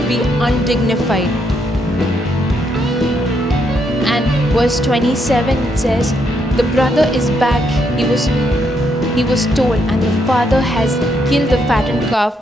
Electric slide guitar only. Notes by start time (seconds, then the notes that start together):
0.00 D5
0.18 A#4
0.23 B4
2.75 B4
3.32 A4
3.51 F#5
3.69 C#5
3.77 D5
4.02 D5
4.28 B4
6.78 B4
7.53 F#5
7.78 D5
8.02 D5
8.28 B4
10.77 B4
11.50 F#5
11.76 D5
12.01 D5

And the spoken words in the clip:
be undignified. And verse 27 it says, The brother is back, he was, he was told, and the father has killed the fattened calf.